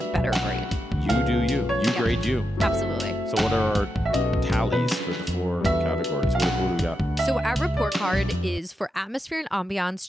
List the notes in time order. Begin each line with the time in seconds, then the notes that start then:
Already playing: G3 A3 B3 D4 F#4 E5
0.16 B1, kick
0.32 F#5, snare, clap, closed hi-hat
0.71 muted fingered electric bass stroke, kick, closed hi-hat
0.92 D2, kick
1.06 F3 A3 F5, closed hi-hat
1.10 C#2 B3 C#4
1.15 G#4
1.48 B1, closed hi-hat
1.69 C#5
1.84 snare, clap, closed hi-hat
2.06 A1, kick, snare
2.23 G1, closed hi-hat
2.57 F#3 A3, kick
2.61 F#1 C4 E4 E5, closed hi-hat
2.66 G4
2.72 A4
3.00 closed hi-hat
3.36 F#1 F#5, snare, clap, closed hi-hat
3.75 kick, closed hi-hat
3.96 A1, kick
4.05 F#4 E5
4.12 B1 B3 C#4 D#5, closed hi-hat
4.16 D#4 G4
4.25 A4
4.33 kick
4.50 B1, kick, closed hi-hat
4.72 B2 B4
4.88 snare, clap, closed hi-hat
5.11 snare
5.27 F2, closed hi-hat
5.61 G3 B3, kick
5.65 E2 D4 F#4 E5, closed hi-hat
5.70 A4
6.04 closed hi-hat
6.23 B1, kick
6.35 F5
6.40 F#5, snare, clap, closed hi-hat
6.79 muted fingered electric bass stroke, kick, closed hi-hat
7.00 D2, kick
7.17 E5, closed hi-hat
7.56 C#2, closed hi-hat
7.77 D5
7.92 snare, clap, closed hi-hat
8.13 B1, kick, snare
8.31 F2, closed hi-hat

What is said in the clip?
a better grade. You do you. You Yep. grade you. Absolutely. So what are our tallies for the four categories? What, what do we got? So our report card is for atmosphere and ambiance.